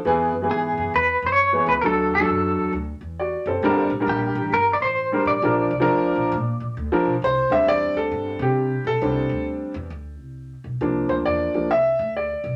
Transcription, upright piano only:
0.05 0.31 E3 medium
0.05 0.32 B3 medium
0.05 0.32 G#4 loud
0.42 0.95 E3 medium
0.42 0.96 B3 medium
0.42 0.96 G#4 medium
1.53 1.74 E3 medium
1.53 1.75 B3 medium
1.53 1.75 G#4 medium
1.84 2.10 F#3 medium
1.84 2.11 D4 medium
1.84 2.11 A4 medium
2.19 2.73 F#3 medium
2.19 2.74 D4 medium
2.19 2.74 A4 medium
3.19 3.46 F#4 medium
3.19 3.46 D5 medium
3.47 3.90 C4 medium
3.47 3.89 A4 medium
3.63 3.90 G3 medium
3.63 3.90 D4 medium
3.63 3.90 A#4 loud
4.00 4.53 G3 medium
4.00 4.54 D4 medium
4.00 4.54 A#4 medium
5.12 5.33 G3 medium
5.12 5.34 D4 medium
5.12 5.34 A#4 medium
5.43 5.69 F3 medium
5.43 5.70 D4 medium
5.43 5.70 A#4 medium
5.80 6.33 F3 medium
5.80 6.33 D4 medium
5.80 6.34 A#4 loud
6.92 7.13 F3 loud
6.92 7.13 D4 medium
6.92 7.14 A#4 medium
7.24 7.52 C5 loud
7.50 9.00 G3 medium
7.50 9.01 C4 soft
7.50 9.01 D4 medium
7.50 7.68 E5 loud
7.68 7.97 D5 loud
7.97 8.42 A4 loud
8.42 8.83 G4 medium
8.87 9.43 A4 loud
9.02 9.71 G3 medium
9.02 9.71 C4 medium
9.02 9.72 D4 medium
10.81 11.50 F3 medium
10.81 11.51 A#3 medium
10.81 11.51 D4 medium
11.09 11.14 C5 medium
11.26 11.72 D5 medium
11.55 11.69 F3 soft
11.55 11.69 A#3 soft
11.55 11.70 D4 soft
11.71 12.12 E5 loud
12.17 12.55 D5 medium

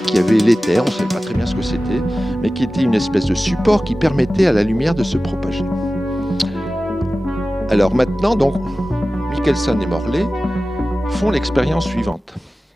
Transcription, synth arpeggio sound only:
0.05 0.11 F#3 medium
0.05 0.11 F#4 soft
0.28 0.32 B3 medium
0.28 0.32 B4 medium
0.40 0.49 F#3 loud
0.40 0.49 F#4 medium
0.63 0.67 D4 medium
0.63 0.67 D5 medium
0.75 0.82 F#3 medium
0.75 0.82 F#4 medium
0.99 1.03 B3 medium
0.99 1.03 B4 medium
1.10 1.20 F#3 loud
1.10 1.20 F#4 medium
1.34 1.44 F#3 loud
1.58 1.62 C#4 medium
1.70 1.76 F#3 medium
1.94 1.97 A3 medium
2.05 2.15 F#3 loud
2.29 2.33 C#4 medium
2.41 2.47 F#3 medium
2.64 2.68 A3 medium
2.76 2.86 F#3 medium
2.99 3.03 C#4 medium
3.12 3.18 F#3 medium
3.35 3.39 A3 medium
3.47 3.56 F#3 loud
3.70 3.74 C#4 medium
3.82 3.89 F#3 medium
4.06 4.10 A3 medium
4.17 4.27 F#3 loud
4.41 4.45 C#4 medium
4.53 4.59 F#3 medium
4.77 4.81 A3 medium
4.88 4.98 F#3 medium
5.12 5.16 C#4 medium
5.24 5.30 F#3 medium
5.48 5.52 A3 medium
5.59 5.69 F#3 loud
5.83 5.87 C#4 medium
5.95 6.01 F#3 medium
6.19 6.22 A3 medium
6.30 6.40 F#3 loud
6.54 6.58 C#4 medium
6.66 6.72 F#3 medium
6.89 6.93 A3 medium
7.01 7.11 F#3 loud
7.25 7.29 C#4 medium
7.37 7.43 F#3 medium
7.60 7.64 A3 medium
7.72 7.82 F#3 medium
7.96 7.99 C#4 medium
8.08 8.14 F#3 medium
8.31 8.35 A3 medium
8.43 8.53 F#3 medium
8.66 8.70 C#4 medium
8.78 8.85 F#3 medium
9.02 9.06 B3 medium
9.14 9.23 F#3 loud
9.37 9.41 D4 medium
9.49 9.56 F#3 medium
9.73 9.77 B3 medium
9.84 9.94 F#3 medium
10.08 10.12 D4 medium
10.20 10.26 F#3 medium
10.44 10.48 B3 medium
10.55 10.65 F#3 loud
10.79 10.83 D4 medium
10.91 10.97 F#3 medium
11.15 11.18 B3 medium
11.26 11.36 F#3 loud
11.50 11.54 D4 medium
11.62 11.68 F#3 medium
11.86 11.89 B3 medium
11.97 12.07 F#3 loud

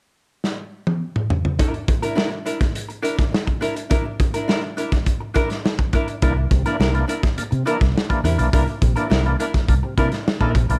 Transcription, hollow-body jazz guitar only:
1.59 1.80 D4 medium
1.59 1.73 E4 medium
1.59 1.73 A#4 medium
1.74 muted hollow-body jazz guitar stroke soft
1.88 muted hollow-body jazz guitar stroke soft
2.02 2.14 D4 medium
2.02 2.15 E4 medium
2.02 2.16 A#4 medium
2.15 2.38 D4 medium
2.15 2.30 E4 medium
2.15 2.30 A#4 medium
2.31 muted hollow-body jazz guitar stroke soft
2.46 2.62 D4 medium
2.46 2.59 E4 medium
2.46 2.58 A#4 medium
2.60 muted hollow-body jazz guitar stroke soft
2.89 muted hollow-body jazz guitar stroke soft
3.03 3.24 D4 medium
3.03 3.17 E4 medium
3.03 3.16 A#4 medium
3.17 muted hollow-body jazz guitar stroke soft
3.32 muted hollow-body jazz guitar stroke soft
3.47 muted hollow-body jazz guitar stroke soft
3.61 3.83 D4 medium
3.61 3.75 E4 medium
3.61 3.75 A#4 medium
3.76 muted hollow-body jazz guitar stroke soft
3.90 4.12 D4 medium
3.90 4.05 E4 medium
3.90 4.04 A#4 medium
4.05 muted hollow-body jazz guitar stroke soft
4.20 muted hollow-body jazz guitar stroke soft
4.34 4.47 D4 soft
4.34 4.48 E4 medium
4.34 4.48 A#4 medium
4.48 4.69 D4 medium
4.48 4.62 E4 medium
4.48 4.62 A#4 medium
4.63 muted hollow-body jazz guitar stroke soft
4.77 4.94 D4 medium
4.77 4.92 E4 medium
4.77 4.91 A#4 medium
4.92 muted hollow-body jazz guitar stroke soft
5.20 muted hollow-body jazz guitar stroke soft
5.34 5.56 D4 medium
5.34 5.49 E4 medium
5.34 5.48 A#4 loud
5.50 muted hollow-body jazz guitar stroke soft
5.64 muted hollow-body jazz guitar stroke soft
5.79 muted hollow-body jazz guitar stroke soft
5.94 6.15 D4 medium
5.94 6.08 E4 medium
5.94 6.07 A#4 medium
6.08 muted hollow-body jazz guitar stroke soft
6.22 6.43 D4 medium
6.22 6.37 E4 medium
6.22 6.36 A#4 medium
6.37 muted hollow-body jazz guitar stroke soft
6.51 muted hollow-body jazz guitar stroke soft
6.66 6.79 D4 medium
6.66 6.79 E4 medium
6.66 6.80 A#4 medium
6.80 7.01 D4 medium
6.80 6.94 E4 medium
6.80 6.93 A#4 medium
6.94 muted hollow-body jazz guitar stroke soft
7.08 7.25 D4 medium
7.08 7.22 E4 medium
7.08 7.22 A#4 medium
7.23 muted hollow-body jazz guitar stroke soft
7.51 muted hollow-body jazz guitar stroke soft
7.66 7.87 D4 medium
7.66 7.80 E4 medium
7.66 7.79 A#4 medium
7.80 muted hollow-body jazz guitar stroke medium
7.95 muted hollow-body jazz guitar stroke soft
8.09 muted hollow-body jazz guitar stroke soft
8.24 8.45 D4 medium
8.24 8.38 E4 medium
8.24 8.38 A#4 medium
8.39 muted hollow-body jazz guitar stroke soft
8.53 8.74 D4 medium
8.53 8.67 E4 medium
8.53 8.67 A#4 medium
8.68 muted hollow-body jazz guitar stroke soft
8.82 muted hollow-body jazz guitar stroke soft
8.96 9.09 D4 medium
8.96 9.09 E4 medium
8.96 9.10 A#4 medium
9.10 9.31 D4 medium
9.10 9.24 E4 medium
9.10 9.23 A#4 medium
9.25 muted hollow-body jazz guitar stroke soft
9.40 9.56 D4 medium
9.40 9.53 E4 medium
9.40 9.53 A#4 medium
9.54 muted hollow-body jazz guitar stroke soft
9.83 muted hollow-body jazz guitar stroke soft
9.98 10.19 D4 medium
9.98 10.11 E4 medium
9.98 10.11 A#4 medium
10.12 muted hollow-body jazz guitar stroke soft
10.27 muted hollow-body jazz guitar stroke soft
10.41 10.54 D4 medium
10.41 10.55 E4 medium
10.41 10.55 A#4 medium
10.55 muted hollow-body jazz guitar stroke soft
10.69 muted hollow-body jazz guitar stroke soft

